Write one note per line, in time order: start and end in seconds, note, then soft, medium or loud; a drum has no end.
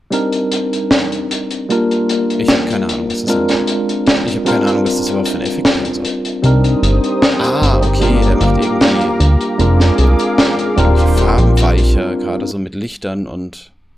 0.11 1.62 G3 medium
0.11 1.62 C4 medium
0.11 1.63 D4 medium
0.11 1.63 D#4 medium
0.11 1.63 A#4 medium
0.11 closed hi-hat medium
0.33 closed hi-hat soft
0.52 closed hi-hat medium
0.73 closed hi-hat medium
0.91 snare loud
0.91 closed hi-hat medium
1.12 closed hi-hat medium
1.31 closed hi-hat medium
1.51 closed hi-hat medium
1.69 3.20 G3 medium
1.69 3.20 A#3 medium
1.69 3.21 D4 medium
1.69 3.21 F4 medium
1.69 3.21 A#4 medium
1.69 closed hi-hat medium
1.91 closed hi-hat soft
2.09 closed hi-hat medium
2.30 closed hi-hat soft
2.48 snare loud
2.48 closed hi-hat medium
2.70 closed hi-hat medium
2.89 closed hi-hat medium
3.10 closed hi-hat medium
3.27 4.38 G#3 medium
3.27 4.39 C4 medium
3.27 4.39 D4 medium
3.27 4.39 F4 medium
3.27 4.40 A#4 medium
3.27 closed hi-hat medium
3.49 snare soft
3.49 closed hi-hat medium
3.67 closed hi-hat medium
3.89 closed hi-hat medium
4.06 snare loud
4.06 closed hi-hat medium
4.28 closed hi-hat soft
4.45 6.35 G3 medium
4.45 6.36 C4 medium
4.45 6.36 D4 medium
4.45 6.37 F4 medium
4.45 6.37 A#4 medium
4.45 closed hi-hat medium
4.67 closed hi-hat medium
4.86 closed hi-hat medium
5.07 closed hi-hat medium
5.25 closed hi-hat medium
5.45 closed hi-hat medium
5.65 snare loud
5.65 closed hi-hat medium
5.85 closed hi-hat soft
6.05 closed hi-hat medium
6.25 closed hi-hat medium
6.42 6.75 C2 loud
6.42 7.93 G3 medium
6.42 7.94 C4 medium
6.42 7.94 D4 medium
6.42 7.95 D#4 medium
6.42 9.56 G4 medium
6.42 7.95 A#4 medium
6.42 8.00 C5 medium
6.42 10.74 A#5 medium
6.42 8.00 D#6 medium
6.42 closed hi-hat medium
6.64 closed hi-hat medium
6.83 7.00 G1 medium
6.83 closed hi-hat medium
7.04 closed hi-hat soft
7.22 snare loud
7.22 closed hi-hat medium
7.44 closed hi-hat medium
7.62 8.35 G1 medium
7.62 closed hi-hat medium
7.82 closed hi-hat medium
8.00 9.51 G3 medium
8.00 9.52 A#3 medium
8.00 9.52 D4 medium
8.00 9.52 F4 medium
8.00 9.53 A#4 medium
8.00 9.58 F5 medium
8.00 9.58 D6 medium
8.00 closed hi-hat medium
8.22 closed hi-hat soft
8.41 8.58 G1 medium
8.41 closed hi-hat medium
8.62 closed hi-hat medium
8.81 snare loud
8.81 closed hi-hat medium
9.01 closed hi-hat soft
9.20 9.37 D2 medium
9.20 closed hi-hat medium
9.41 closed hi-hat soft
9.58 9.91 F1 loud
9.58 10.70 G#3 medium
9.58 10.70 C4 medium
9.58 10.70 D4 medium
9.58 10.71 F4 medium
9.58 10.77 G#4 medium
9.58 10.71 A#4 medium
9.58 11.94 F5 medium
9.58 11.94 D6 medium
9.58 closed hi-hat medium
9.80 snare soft
9.80 closed hi-hat medium
9.98 10.15 C2 medium
9.98 closed hi-hat medium
10.19 closed hi-hat medium
10.38 snare loud
10.38 closed hi-hat medium
10.59 closed hi-hat medium
10.76 11.37 D#1 medium
10.76 12.52 G3 medium
10.76 12.52 C4 medium
10.76 12.52 D4 medium
10.76 12.52 F4 medium
10.76 11.95 G4 medium
10.76 12.52 A#4 medium
10.76 11.95 C6 medium
10.76 closed hi-hat medium
10.99 closed hi-hat medium
11.17 closed hi-hat medium
11.38 11.96 A#1 medium
11.38 closed hi-hat soft
11.57 closed hi-hat medium
11.78 closed hi-hat soft